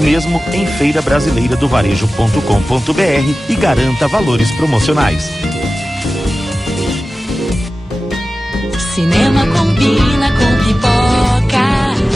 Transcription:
0.04 A#1 A#2 F3 F5, kick, ride
0.46 A#1 A#2 F3 G#4 C5, snare, ride
0.56 D4 F4 G#4 C5
0.67 D2 A#2 G3, snare, ride
1.04 D2 C5
1.09 A#2 G3 G#4 C5 C#5, kick, snare, ride
1.18 D4 F4 G#4 C5
1.29 D2 A#2 F3 A#4, kick, ride
1.51 C#5
1.68 D2 A#2 G#4 C5, ride
1.72 F3 C5 C#5, snare
1.81 D4 F4 G#4 C5
1.90 F2 A#2 G3 A#4, snare, ride
2.13 C#5
2.29 F2 G#4 C5
2.33 A#2 G3 C5 C#5, snare, ride
2.42 D4 F4 G#4 C5
2.53 D#2 D#3 A#3 A#4, kick, snare, ride
2.94 D#2 D#3 A#3 G4 A#4, snare, ride
3.04 C#4 F4 G4 A#4
3.14 D#2 D#3 C4 C#5, snare, ride
3.56 D#2 D#3 C4 G4 A#4, snare, ride
3.66 C#4 F4 G4 A#4
3.76 A#2 D#3 A#3 A#4, kick, ride
4.18 A#2 D#3 A#3 G4 A#4, snare, ride
4.28 C#4 F4 G4 A#4
4.38 C#3 D#3 C4 A#4, snare, ride
4.80 C#3 D#3 C4 G4 A#4 C#5, snare, ride
4.90 C#4 F4 G4 A#4
5.01 D#2 D#3 A#3 D#5, kick, ride
5.42 D#2 D#3 A#3 G4 A#4 F5, snare, ride
5.54 C#4 F4 G4 A#4
5.62 G2 D#3 C4, snare, ride
6.01 G2 D#3 C4 E4 G4, ride
6.05 F4 A#4, snare
6.13 C#4 F4 G4 A#4
6.24 G2 D#3 A#3 A#4, kick, ride
6.47 C#5
6.66 G2 D#3 A#3 G4 A#4, snare, ride
6.76 C#4 F4 G4 A#4
6.86 A#2 D#3 C4, snare, ride
7.28 A#2 D#3 C4 G4 A#4, snare, ride
7.38 C#4 F4 G4 A#4
7.48 A#1 A#2 F3, kick, ride
7.90 A#1 A#2 F3 G#4 C5, snare, ride
8.01 D4 F4 G#4 C5
8.10 A#1 A#2 G3 A#4, snare, ride
8.52 A#1 A#2 G3 G#4 C5, snare, ride
8.62 D4 F4 G#4 C5
8.73 F2 A#2 F3 C#5, kick, ride
9.14 F2 A#2 F3 G#4 C5, snare, ride
9.25 D4 F4 G#4 C5
9.35 G#2 A#2 G3 D5, snare, ride
9.77 G#2 A#2 G3 G#4 C5 E5, snare, ride
9.86 D4 F4 G#4 C5
9.97 A#1 A#2 F3 D5, kick, ride
10.38 A#1 A#2 F3 G#4 C5, snare, ride
10.48 D4 F4 G#4 C5
10.59 D2 A#2 G3, snare, ride
11.01 D2 A#2 G3 G#4 C5, kick, snare, ride
11.11 D4 F4 G#4 C5
11.21 D2 A#2 F3, kick, snare, ride

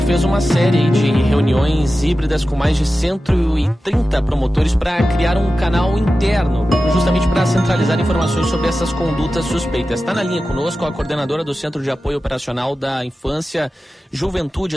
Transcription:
Already playing: A#1 C#3 A#3 C4 F4
0.07 F3 F4
0.50 A#2 F3 F4
0.59 C#3 A#3 C4
0.63 F4
0.72 F3 F4
0.91 C#3 G#3 A#3 C4 G#4
0.95 F4
1.14 C#2
1.36 A#2
1.47 C#2
1.57 A#1
2.11 G#1
2.64 A#1
3.29 A#1
3.61 A#2
3.93 G#1
4.57 A#1
4.98 A#1 A#2 D#3 F3 A#3
5.02 F4
5.73 A#2 D#3 F3 A#3
5.77 F4
6.05 A#1 A#2 D#3 F3 A#3
6.09 F4
6.69 A#1 C#3 A#3 C4 D#4 D#5 F5 A#5 C#6
6.73 F4
6.93 F3 F4
7.36 A#2 F3 F4
7.45 C#3 A#3 C4
7.49 F4
7.57 F3 F4 F6
7.77 C#3 G#3 A#3 C4 G#4
7.81 F4
8.00 C#2
8.22 A#2 D#6
8.33 C#2
8.41 A#1 C#3 A#3 C4 A#4 C#6
8.45 F4
8.64 C4 C5
8.97 G#1
9.07 C#4 C#5
9.16 C#3 A#3 C4
9.21 F4
9.29 A#3 A#4
9.47 A#1 C#3 A#3 C4 C5
9.51 F4
9.72 C4 C5
9.93 A#3 A#4
10.11 A#2 D#3 F3 A#3 D#4 A#4 D#5 F6
10.16 F4
10.36 F3 F4
10.79 F3 F4
10.88 A#2 D#3 F3 A#3
10.92 F4
11.00 F3 F4 G#6
11.20 A#2 D#3 F3 G#3 A#3 G#4
11.24 F4
11.64 F#6
11.84 A#2 D#3 F3 A#3 A#4 F6
11.88 F4
12.07 C4 C5
12.50 C#4 C#5
12.59 A#2 D#3 F3 A#3
12.63 F4
12.71 G#3 G#4 D#6
12.91 A#2 D#3 F3 A#3 A#4 C#6
12.95 F4
13.14 D#4 D#5 D#6
13.36 F6

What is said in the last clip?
fez uma série de reuniões híbridas com mais de 130 promotores para criar um canal interno, justamente para centralizar informações sobre essas condutas suspeitas. Está na linha conosco a coordenadora do Centro de Apoio Operacional da Infância, Juventude,